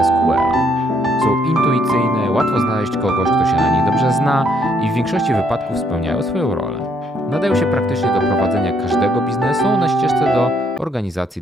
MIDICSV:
0, 0, Header, 1, 2, 480
1, 0, Start_track
1, 0, Key_signature, 1, "major"
1, 0, Tempo, 677201
1, 877, Time_signature, 3, 2, 24, 8
1, 3286, Tempo, 715137
1, 5686, Tempo, 684932
1, 7484, End_track
2, 0, Start_track
2, 0, Title_t, "Grand piano"
2, 0, Program_c, 0, 0
2, 0, Control_c, 0, 64, 127
2, 0, Note_on_c, 0, 40, 51
2, 0, Note_on_c, 0, 55, 43
2, 0, Note_on_c, 0, 59, 44
2, 0, Note_on_c, 0, 64, 48
2, 0, Note_on_c, 0, 79, 77
2, 0, Note_on_c, 0, 81, 85
2, 135, Note_off_c, 0, 55, 0
2, 136, Note_off_c, 0, 59, 0
2, 137, Note_off_c, 0, 64, 0
2, 155, Note_on_c, 0, 55, 42
2, 158, Note_on_c, 0, 59, 38
2, 160, Note_on_c, 0, 64, 44
2, 265, Note_on_c, 0, 83, 74
2, 272, Note_off_c, 0, 79, 0
2, 372, Note_off_c, 0, 55, 0
2, 374, Note_off_c, 0, 59, 0
2, 375, Note_off_c, 0, 64, 0
2, 379, Note_off_c, 0, 81, 0
2, 379, Note_on_c, 0, 81, 80
2, 388, Note_on_c, 0, 48, 55
2, 392, Note_off_c, 0, 83, 0
2, 409, Control_c, 0, 64, 0
2, 417, Note_off_c, 0, 40, 0
2, 525, Control_c, 0, 64, 127
2, 624, Note_off_c, 0, 48, 0
2, 634, Note_on_c, 0, 55, 42
2, 636, Note_on_c, 0, 57, 40
2, 640, Note_on_c, 0, 64, 46
2, 730, Note_off_c, 0, 81, 0
2, 740, Note_on_c, 0, 81, 81
2, 851, Note_off_c, 0, 55, 0
2, 852, Note_off_c, 0, 57, 0
2, 854, Note_off_c, 0, 64, 0
2, 861, Note_on_c, 0, 84, 82
2, 868, Note_off_c, 0, 81, 0
2, 870, Note_on_c, 0, 48, 53
2, 886, Control_c, 0, 64, 0
2, 1012, Control_c, 0, 64, 127
2, 1105, Note_off_c, 0, 48, 0
2, 1106, Note_on_c, 0, 86, 86
2, 1108, Note_off_c, 0, 84, 0
2, 1113, Note_on_c, 0, 54, 44
2, 1115, Note_on_c, 0, 57, 45
2, 1120, Note_on_c, 0, 62, 50
2, 1330, Note_off_c, 0, 54, 0
2, 1331, Note_off_c, 0, 57, 0
2, 1333, Note_off_c, 0, 62, 0
2, 1343, Note_on_c, 0, 84, 87
2, 1350, Note_off_c, 0, 86, 0
2, 1350, Note_on_c, 0, 54, 45
2, 1356, Note_on_c, 0, 57, 42
2, 1360, Note_on_c, 0, 62, 48
2, 1568, Note_off_c, 0, 54, 0
2, 1570, Note_off_c, 0, 57, 0
2, 1573, Note_off_c, 0, 62, 0
2, 1589, Note_on_c, 0, 54, 39
2, 1591, Note_on_c, 0, 57, 38
2, 1596, Note_on_c, 0, 62, 44
2, 1701, Note_on_c, 0, 88, 76
2, 1708, Note_off_c, 0, 84, 0
2, 1807, Note_off_c, 0, 54, 0
2, 1809, Note_off_c, 0, 57, 0
2, 1811, Note_off_c, 0, 62, 0
2, 1815, Note_on_c, 0, 86, 70
2, 1826, Note_on_c, 0, 47, 58
2, 1828, Note_off_c, 0, 88, 0
2, 1840, Control_c, 0, 64, 0
2, 1966, Control_c, 0, 64, 127
2, 2065, Note_off_c, 0, 47, 0
2, 2076, Note_on_c, 0, 55, 39
2, 2076, Note_on_c, 0, 59, 40
2, 2079, Note_on_c, 0, 62, 44
2, 2177, Note_off_c, 0, 86, 0
2, 2187, Note_on_c, 0, 86, 78
2, 2293, Note_off_c, 0, 55, 0
2, 2293, Note_off_c, 0, 59, 0
2, 2295, Note_off_c, 0, 62, 0
2, 2306, Note_on_c, 0, 79, 76
2, 2313, Note_off_c, 0, 86, 0
2, 2313, Note_on_c, 0, 48, 54
2, 2328, Control_c, 0, 64, 0
2, 2458, Control_c, 0, 64, 127
2, 2538, Note_on_c, 0, 81, 83
2, 2547, Note_off_c, 0, 48, 0
2, 2547, Note_on_c, 0, 52, 44
2, 2551, Note_off_c, 0, 79, 0
2, 2551, Note_on_c, 0, 57, 42
2, 2551, Note_on_c, 0, 64, 46
2, 2766, Note_off_c, 0, 52, 0
2, 2769, Note_off_c, 0, 57, 0
2, 2769, Note_off_c, 0, 64, 0
2, 2780, Note_on_c, 0, 79, 72
2, 2787, Note_off_c, 0, 81, 0
2, 2791, Note_on_c, 0, 52, 38
2, 2791, Note_on_c, 0, 57, 39
2, 2796, Note_on_c, 0, 64, 40
2, 3011, Note_off_c, 0, 57, 0
2, 3012, Note_off_c, 0, 52, 0
2, 3014, Note_off_c, 0, 64, 0
2, 3030, Note_on_c, 0, 52, 37
2, 3031, Note_on_c, 0, 57, 36
2, 3035, Note_on_c, 0, 64, 42
2, 3153, Note_off_c, 0, 79, 0
2, 3158, Note_on_c, 0, 83, 63
2, 3255, Note_off_c, 0, 52, 0
2, 3256, Note_off_c, 0, 57, 0
2, 3257, Note_off_c, 0, 64, 0
2, 3276, Note_on_c, 0, 81, 62
2, 3283, Note_off_c, 0, 83, 0
2, 3284, Note_on_c, 0, 52, 36
2, 3286, Note_on_c, 0, 57, 36
2, 3288, Note_on_c, 0, 64, 42
2, 3290, Control_c, 0, 64, 0
2, 3497, Note_off_c, 0, 52, 0
2, 3498, Note_off_c, 0, 57, 0
2, 3499, Note_off_c, 0, 64, 0
2, 3519, Note_on_c, 0, 52, 36
2, 3523, Note_on_c, 0, 57, 35
2, 3524, Note_on_c, 0, 64, 41
2, 3632, Note_on_c, 0, 79, 64
2, 3637, Note_off_c, 0, 81, 0
2, 3737, Note_off_c, 0, 52, 0
2, 3739, Note_off_c, 0, 57, 0
2, 3740, Note_off_c, 0, 64, 0
2, 3757, Note_on_c, 0, 76, 67
2, 3758, Note_off_c, 0, 79, 0
2, 3761, Note_on_c, 0, 50, 45
2, 3920, Control_c, 0, 64, 127
2, 3998, Note_off_c, 0, 50, 0
2, 4010, Note_on_c, 0, 55, 35
2, 4013, Note_on_c, 0, 59, 35
2, 4014, Note_on_c, 0, 62, 39
2, 4227, Note_off_c, 0, 55, 0
2, 4229, Note_off_c, 0, 59, 0
2, 4230, Note_off_c, 0, 62, 0
2, 4246, Note_off_c, 0, 76, 0
2, 4248, Note_on_c, 0, 74, 51
2, 4254, Note_on_c, 0, 55, 34
2, 4255, Note_on_c, 0, 59, 34
2, 4258, Note_on_c, 0, 62, 38
2, 4470, Note_off_c, 0, 55, 0
2, 4471, Note_off_c, 0, 59, 0
2, 4472, Note_off_c, 0, 62, 0
2, 4498, Note_on_c, 0, 55, 33
2, 4500, Note_on_c, 0, 62, 33
2, 4501, Note_on_c, 0, 59, 33
2, 4713, Note_off_c, 0, 55, 0
2, 4714, Note_off_c, 0, 62, 0
2, 4715, Note_off_c, 0, 59, 0
2, 4735, Note_on_c, 0, 50, 44
2, 4741, Control_c, 0, 64, 0
2, 4872, Control_c, 0, 64, 127
2, 4968, Note_off_c, 0, 50, 0
2, 4973, Note_on_c, 0, 54, 31
2, 4973, Note_on_c, 0, 57, 33
2, 4975, Note_off_c, 0, 74, 0
2, 4979, Note_on_c, 0, 62, 35
2, 5089, Note_on_c, 0, 74, 62
2, 5092, Note_off_c, 0, 62, 0
2, 5102, Note_on_c, 0, 62, 46
2, 5188, Note_off_c, 0, 54, 0
2, 5188, Note_off_c, 0, 57, 0
2, 5208, Note_on_c, 0, 71, 73
2, 5209, Note_off_c, 0, 62, 0
2, 5210, Note_off_c, 0, 74, 0
2, 5216, Note_on_c, 0, 43, 51
2, 5216, Note_on_c, 0, 59, 51
2, 5223, Control_c, 0, 64, 0
2, 5339, Control_c, 0, 64, 127
2, 5544, Note_off_c, 0, 59, 0
2, 5563, Note_on_c, 0, 79, 73
2, 5564, Note_off_c, 0, 71, 0
2, 5568, Note_on_c, 0, 67, 56
2, 5672, Note_off_c, 0, 43, 0
2, 5672, Note_off_c, 0, 79, 0
2, 5677, Note_off_c, 0, 67, 0
2, 5682, Note_on_c, 0, 79, 79
2, 5689, Note_on_c, 0, 67, 60
2, 5691, Note_on_c, 0, 55, 41
2, 5693, Note_on_c, 0, 59, 40
2, 5694, Control_c, 0, 64, 0
2, 5696, Note_on_c, 0, 62, 44
2, 5801, Note_off_c, 0, 67, 0
2, 5806, Note_off_c, 0, 79, 0
2, 5808, Note_on_c, 0, 76, 69
2, 5814, Note_on_c, 0, 64, 52
2, 5925, Note_off_c, 0, 64, 0
2, 5930, Note_off_c, 0, 76, 0
2, 5933, Note_on_c, 0, 78, 65
2, 5940, Note_on_c, 0, 66, 48
2, 6148, Note_off_c, 0, 55, 0
2, 6150, Note_off_c, 0, 59, 0
2, 6151, Note_off_c, 0, 62, 0
2, 6162, Note_off_c, 0, 66, 0
2, 6169, Note_on_c, 0, 79, 74
2, 6175, Note_off_c, 0, 78, 0
2, 6177, Note_on_c, 0, 55, 41
2, 6180, Note_on_c, 0, 67, 62
2, 6181, Note_on_c, 0, 59, 40
2, 6185, Note_on_c, 0, 62, 44
2, 6513, Note_off_c, 0, 67, 0
2, 6531, Note_on_c, 0, 81, 76
2, 6532, Note_off_c, 0, 79, 0
2, 6537, Note_on_c, 0, 69, 57
2, 6627, Note_off_c, 0, 55, 0
2, 6629, Note_off_c, 0, 59, 0
2, 6632, Note_off_c, 0, 62, 0
2, 6647, Note_off_c, 0, 69, 0
2, 6652, Note_off_c, 0, 81, 0
2, 6653, Note_on_c, 0, 79, 77
2, 6660, Note_on_c, 0, 48, 54
2, 6661, Note_on_c, 0, 67, 60
2, 6770, Control_c, 0, 64, 127
2, 6990, Note_off_c, 0, 67, 0
2, 7002, Note_on_c, 0, 78, 74
2, 7011, Note_off_c, 0, 79, 0
2, 7011, Note_on_c, 0, 66, 54
2, 7119, Note_off_c, 0, 48, 0
2, 7121, Note_on_c, 0, 76, 81
2, 7122, Note_off_c, 0, 66, 0
2, 7125, Note_off_c, 0, 78, 0
2, 7132, Note_on_c, 0, 55, 40
2, 7134, Note_on_c, 0, 64, 63
2, 7137, Note_on_c, 0, 60, 42
2, 7140, Control_c, 0, 64, 0
2, 7461, Note_off_c, 0, 64, 0
2, 7480, Note_off_c, 0, 76, 0
2, 7484, Note_off_c, 0, 55, 0
2, 7484, Note_off_c, 0, 60, 0
2, 7484, End_track
0, 0, End_of_file